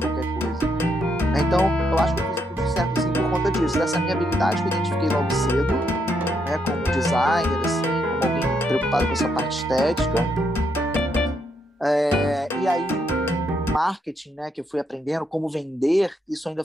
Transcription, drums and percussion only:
0.02 cowbell loud
0.02 high conga soft
0.02 low agogo medium
0.22 high conga soft
0.22 low agogo loud
0.41 cowbell medium
0.41 high conga medium
0.60 cowbell medium
0.60 high conga soft
0.60 low agogo medium
0.80 cowbell loud
0.80 high conga soft
0.80 low conga medium
0.80 low agogo loud
1.01 high conga soft
1.01 low conga medium
1.20 cowbell medium
1.20 high conga medium
1.20 low agogo medium
1.39 cowbell medium
1.39 low agogo medium
1.59 cowbell loud
1.59 low agogo loud
1.80 high conga soft
1.98 cowbell medium
1.98 high conga loud
1.98 low agogo medium
2.17 cowbell medium
2.17 low agogo loud
2.37 cowbell loud
2.37 high conga soft
2.57 high conga soft
2.57 low agogo medium
2.76 cowbell medium
2.76 high conga medium
2.76 low agogo loud
2.96 cowbell medium
2.96 high conga medium
3.15 cowbell loud
3.15 high conga soft
3.15 low agogo medium
3.35 high conga soft
3.35 low agogo loud
3.54 cowbell medium
3.54 high conga medium
3.73 cowbell medium
3.73 high conga soft
3.73 low agogo medium
3.93 cowbell loud
3.93 high conga soft
3.93 low conga medium
3.93 low agogo loud
4.13 high conga soft
4.32 cowbell medium
4.32 high conga medium
4.32 low agogo medium
4.52 cowbell medium
4.52 low agogo medium
4.71 cowbell loud
4.71 high conga soft
4.71 low agogo loud
4.91 high conga soft
5.10 cowbell medium
5.10 high conga loud
5.10 low agogo medium
5.30 cowbell medium
5.30 high timbale medium
5.30 low agogo loud
5.43 high timbale medium
5.50 cowbell loud
5.50 high conga soft
5.69 high conga soft
5.69 low timbale loud
5.69 low agogo medium
5.82 low timbale medium
5.88 cowbell medium
5.88 high conga medium
5.88 low agogo loud
5.95 low timbale medium
6.08 cowbell medium
6.08 high conga medium
6.21 low timbale loud
6.27 cowbell loud
6.27 high conga soft
6.27 low agogo medium
6.47 high conga soft
6.47 low agogo loud
6.66 cowbell medium
6.66 high conga loud
6.85 cowbell medium
6.85 high conga soft
6.85 low agogo medium
7.05 cowbell loud
7.05 high conga soft
7.05 low conga medium
7.05 low agogo loud
7.25 high conga soft
7.44 cowbell medium
7.44 high conga medium
7.44 low agogo medium
7.64 cowbell medium
7.64 high conga medium
7.64 low agogo medium
7.84 cowbell loud
7.84 low agogo loud
8.04 high conga soft
8.22 cowbell medium
8.22 high conga loud
8.22 low agogo medium
8.42 cowbell medium
8.42 low agogo loud
8.61 cowbell loud
8.61 high conga soft
8.81 high conga soft
8.81 low agogo medium
9.00 cowbell medium
9.00 high conga medium
9.00 low timbale medium
9.00 low agogo loud
9.19 cowbell medium
9.19 high conga medium
9.39 cowbell loud
9.39 high conga soft
9.39 low agogo medium
9.59 high conga soft
9.59 low agogo loud
9.78 cowbell medium
9.78 high conga loud
9.97 cowbell medium
9.97 high conga soft
9.97 low agogo medium
10.17 cowbell loud
10.17 high conga soft
10.17 low conga medium
10.17 low agogo loud
10.36 high conga soft
10.36 low conga medium
10.55 cowbell medium
10.55 high conga medium
10.55 low agogo medium
10.75 cowbell medium
10.75 low agogo medium
10.94 cowbell loud
10.94 high conga loud
10.94 high timbale loud
11.14 cowbell loud
11.14 high conga loud
11.14 high timbale loud
12.11 cowbell loud
12.11 high conga loud
12.11 high timbale loud
12.50 cowbell loud
12.50 high conga soft
12.50 low agogo medium
12.70 high conga soft
12.70 low agogo loud
12.89 cowbell medium
12.89 high conga medium
13.08 cowbell medium
13.08 high conga soft
13.08 low agogo medium
13.28 cowbell loud
13.28 high conga soft
13.28 low conga medium
13.28 low agogo loud
13.49 high conga soft
13.49 low conga medium
13.67 cowbell medium
13.67 high conga medium
13.67 low agogo medium

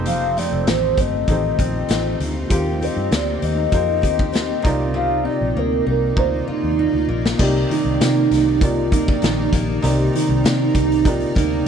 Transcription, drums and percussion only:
0.06 closed hi-hat medium
0.38 closed hi-hat medium
0.67 snare loud
0.67 closed hi-hat medium
0.98 kick medium
0.98 closed hi-hat medium
1.28 kick medium
1.28 closed hi-hat medium
1.59 kick medium
1.59 closed hi-hat medium
1.89 snare medium
1.89 closed hi-hat medium
2.20 closed hi-hat medium
2.50 kick loud
2.50 closed hi-hat medium
2.82 closed hi-hat medium
3.12 snare loud
3.12 closed hi-hat medium
3.42 closed hi-hat medium
3.72 kick medium
3.72 closed hi-hat medium
4.03 kick medium
4.03 closed hi-hat medium
4.19 kick medium
4.33 snare loud
4.33 closed hi-hat medium
4.65 kick loud
4.65 closed hi-hat medium
6.17 kick medium
7.26 snare medium
7.39 kick loud
7.39 crash loud
7.71 closed hi-hat medium
8.01 snare loud
8.01 closed hi-hat loud
8.31 snare soft
8.31 closed hi-hat medium
8.61 kick medium
8.61 closed hi-hat medium
8.92 kick medium
8.92 closed hi-hat medium
9.08 kick loud
9.22 snare loud
9.22 closed hi-hat medium
9.53 kick medium
9.53 closed hi-hat medium
9.84 closed hi-hat loud
10.15 closed hi-hat medium
10.45 snare loud
10.45 closed hi-hat medium
10.75 kick medium
10.75 closed hi-hat medium
10.92 closed hi-hat medium
11.05 kick loud
11.05 closed hi-hat medium
11.20 closed hi-hat medium
11.36 kick medium
11.36 closed hi-hat medium

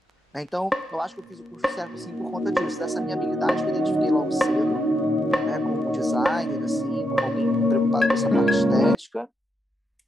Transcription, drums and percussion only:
0.72 cross-stick medium
1.64 cross-stick loud
2.57 cross-stick loud
3.49 cross-stick loud
4.41 cross-stick loud
5.33 cross-stick loud
6.26 cross-stick loud
7.18 cross-stick loud
8.02 claves medium
8.10 cross-stick loud
8.48 claves medium

